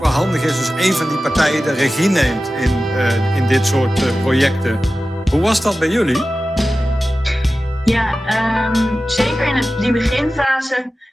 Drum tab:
HH |xxxxxxxxxxxx|xxxxxxxxxxxx|
SD |---o-----o--|---o-----o--|
BD |o----oo----o|o----oo----o|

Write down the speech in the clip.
wel handig is als een van die partijen de regie neemt in, uh, in dit soort uh, projecten. Hoe was dat bij jullie? Ja, um, zeker in die beginfase